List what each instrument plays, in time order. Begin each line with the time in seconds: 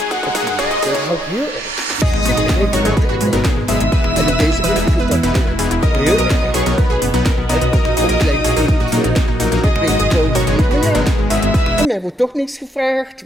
Already playing: ambient pad F#3 D#4 A#5, analog synth lead G#5, riser
0.11 ambient pad A#2 A#3, supersaw synth F#3 A#3 D#4 G#4, synth pluck G#4, analog synth lead F#5, kick, closed hi-hat
0.23 synth pluck G#3, kick, closed hi-hat
0.35 supersaw synth F#3 A#3 D#4 G#4, synth pluck G#4, kick, open hi-hat, high conga
0.47 synth pluck G#3, kick, closed hi-hat, low conga
0.59 supersaw synth F#3 A#3 D#4 G#4, synth pluck G#4, analog synth lead D#5, kick, closed hi-hat
0.71 synth pluck G#3, kick, closed hi-hat
0.82 supersaw synth F#3 A#3 D#4 G#4, synth pluck G#4, kick, open hi-hat
0.95 synth pluck G#3, kick, closed hi-hat
1.06 reverse cymbal
1.78 snare
1.90 snare
2.02 ambient pad B2 G#3 B3 F#4, supersaw synth F#3 B3 D#4 G#4, synth pluck G#4, analog synth lead D#5, violin section D#6, kick, closed hi-hat, crash, impact
2.14 detuned saw bass G#1, synth pluck G#3, finger snap
2.25 detuned saw bass G#1, supersaw synth F#3 B3 D#4 F#4, synth pluck G#3, open hi-hat
2.37 detuned saw bass G#1, synth pluck G#4, closed hi-hat
2.49 supersaw synth F#3 B3 D#4 G#4, synth pluck G#3, kick, snare, closed hi-hat
2.61 detuned saw bass G#1, synth pluck G#3
2.73 detuned saw bass G#1, supersaw synth F#3 B3 D#4 A#4, synth pluck F#4, analog synth lead C#5, violin section C#6, open hi-hat
2.85 detuned saw bass G#1, supersaw synth F#3 B3 D#4 G#4, synth pluck G#3, closed hi-hat
2.97 supersaw synth F#3 B3 D#4 G#4, synth pluck G#3, analog synth lead B4, violin section B5, kick, closed hi-hat
3.09 detuned saw bass G#1, synth pluck F#4
3.21 detuned saw bass G#2, synth pluck G#3, open hi-hat
3.33 detuned saw bass G#1, supersaw synth F#3 B3 D#4 A#4, synth pluck G#3, closed hi-hat
3.44 synth pluck G#4, kick, snare, closed hi-hat
3.57 detuned saw bass G#1, synth pluck G#3
3.68 detuned saw bass G#1, supersaw synth F#3 B3 D#4 G#4, synth pluck G#3, analog synth lead E5, violin section E6, open hi-hat
3.80 detuned saw bass G#1, synth pluck G#3, closed hi-hat
3.92 supersaw synth E3 B3 D#4 G#4, ambient pad G#3 E4, synth pluck B4, kick, closed hi-hat
4.04 detuned saw bass E1, synth pluck E4, finger snap
4.16 detuned saw bass E1, supersaw synth E3 B3 D#4 F#4, synth pluck E4, open hi-hat
4.28 detuned saw bass E1, synth pluck B4, closed hi-hat
4.40 supersaw synth E3 B3 D#4 G#4, synth pluck E4, kick, snare, closed hi-hat
4.52 detuned saw bass E1, synth pluck E4
4.63 detuned saw bass E1, supersaw synth E3 B3 D#4 B4, synth pluck B4, open hi-hat
4.76 detuned saw bass E1, supersaw synth E3 B3 D#4 G#4, synth pluck E4, open hi-hat
4.87 supersaw synth E3 B3 D#4 G#4, synth pluck E4, kick, closed hi-hat
4.99 detuned saw bass E1, synth pluck B4
5.11 detuned saw bass E2, synth pluck E4, open hi-hat
5.23 detuned saw bass E1, supersaw synth E3 B3 D#4 B4, synth pluck E4, closed hi-hat
5.35 supersaw synth E3 B3 D#4 B4, synth pluck B4, kick, snare, closed hi-hat
5.47 detuned saw bass E1, synth pluck E4
5.59 detuned saw bass E1, supersaw synth E3 B3 D#4 G#4, synth pluck E4, open hi-hat
5.71 detuned saw bass E1, synth pluck E4, closed hi-hat
5.83 supersaw synth F#3 B3 D#4 A#4, ambient pad F#4, synth pluck A#4, analog synth lead D#5, violin section D#6, kick, closed hi-hat
5.95 detuned saw bass B1, synth pluck B3, finger snap
6.06 detuned saw bass B1, supersaw synth F#3 B3 D#4 G#4, synth pluck B3, open hi-hat
6.18 detuned saw bass B1, synth pluck A#4, closed hi-hat
6.30 supersaw synth F#3 B3 D#4 A#4, synth pluck B3, kick, snare, closed hi-hat
6.42 detuned saw bass B1, synth pluck B3
6.54 detuned saw bass B1, supersaw synth F#3 B3 D#4 B4, synth pluck G#4, analog synth lead C#5, violin section C#6, open hi-hat
6.66 detuned saw bass B1, supersaw synth F#3 B3 D#4 A#4, synth pluck B3, closed hi-hat
6.78 supersaw synth F#3 B3 D#4 A#4, synth pluck B3, analog synth lead B4, violin section B5, kick, closed hi-hat
6.90 detuned saw bass B1, synth pluck G#4
7.02 detuned saw bass F#1, synth pluck B3, open hi-hat
7.14 detuned saw bass B1, supersaw synth F#3 B3 D#4 B4, synth pluck B3, closed hi-hat
7.25 supersaw synth F#3 B3 D#4 B4, synth pluck A#4, kick, snare, closed hi-hat
7.38 detuned saw bass B1, synth pluck B3
7.49 detuned saw bass B1, supersaw synth F#3 B3 D#4 A#4, synth pluck B3, analog synth lead D#5, violin section D#6, open hi-hat
7.61 detuned saw bass B1, synth pluck B3, closed hi-hat
7.73 ambient pad F#3, supersaw synth F#3 A#3 D#4 A#4, synth pluck A#4, kick, closed hi-hat
7.85 detuned saw bass A#1, synth pluck D#4, finger snap
7.97 detuned saw bass A#1, supersaw synth F#3 A#3 D#4 G#4, synth pluck D#4, open hi-hat
8.09 detuned saw bass A#1, synth pluck A#4, closed hi-hat
8.21 supersaw synth F#3 A#3 D#4 A#4, synth pluck D#4, kick, snare, closed hi-hat
8.33 detuned saw bass A#1, synth pluck D#4
8.44 detuned saw bass A#1, supersaw synth F#3 A#3 D#4 C#5, synth pluck G#4, open hi-hat
8.56 detuned saw bass A#1, supersaw synth F#3 A#3 D#4 A#4, synth pluck D#4, open hi-hat
8.68 supersaw synth F#3 A#3 D#4 A#4, synth pluck D#4, kick, closed hi-hat
8.80 detuned saw bass A#1, synth pluck F#4
8.92 detuned saw bass A#2, supersaw synth F#3 A#3 D#4 A#4, synth pluck D#4, open hi-hat
9.04 detuned saw bass A#1, synth pluck D#4, closed hi-hat
9.16 supersaw synth F#3 A#3 D#4 G#4, synth pluck D#4, kick, snare, closed hi-hat
9.28 detuned saw bass A#1, synth pluck D#4
9.40 detuned saw bass A#1, supersaw synth F#3 A#3 D#4 A#4, synth pluck D#4, open hi-hat
9.52 detuned saw bass A#1, supersaw synth F#3 A#3 D#4 A#4, synth pluck D#4, closed hi-hat
9.64 supersaw synth F#3 D#4 G#4, ambient pad G#3 B3, synth pluck G#4, analog synth lead D#5, violin section D#6, kick, closed hi-hat
9.76 detuned saw bass G#1, synth pluck G#3, finger snap
9.87 detuned saw bass G#1, supersaw synth F#3 B3 D#4 F#4, synth pluck G#3, open hi-hat
9.99 detuned saw bass G#1, synth pluck G#4, closed hi-hat
10.11 supersaw synth F#3 B3 D#4 G#4, synth pluck G#3, kick, snare, closed hi-hat
10.23 detuned saw bass G#1, synth pluck G#3
10.35 detuned saw bass G#1, supersaw synth F#3 B3 D#4 A#4, synth pluck F#4, analog synth lead C#5, violin section C#6, open hi-hat
10.47 detuned saw bass G#1, supersaw synth F#3 B3 D#4 G#4, synth pluck G#3, closed hi-hat
10.59 supersaw synth F#3 B3 D#4 G#4, synth pluck G#3, analog synth lead B4, violin section B5, kick, closed hi-hat
10.71 detuned saw bass G#1, synth pluck F#4
10.83 detuned saw bass G#2, synth pluck G#3, open hi-hat
10.95 detuned saw bass G#1, supersaw synth F#3 B3 D#4 A#4, synth pluck G#3, closed hi-hat
11.06 supersaw synth F#3 B3, synth pluck G#4, kick, snare, closed hi-hat
11.19 detuned saw bass G#1, synth pluck G#3
11.30 detuned saw bass G#1, supersaw synth F#3 B3 D#4 G#4, synth pluck G#3, analog synth lead E5, violin section E6, open hi-hat
11.42 detuned saw bass G#1, synth pluck G#3, closed hi-hat
11.54 supersaw synth E3 B3 D#4 G#4, synth pluck B4, kick, closed hi-hat
11.66 detuned saw bass E1, synth pluck E4, finger snap
11.78 detuned saw bass E1, supersaw synth E3 B3 D#4 F#4, synth pluck E4, open hi-hat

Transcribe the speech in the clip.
Op die manier. Daar hou ik heel erg van. Dus het zit regelmatig in mijn werk, ja. En in deze bundel zit dat uh, heel erg. He, een verongelijkt kind uh, dat een beetje bozig is. Maar ja, aan mij wordt toch niks gevraagd.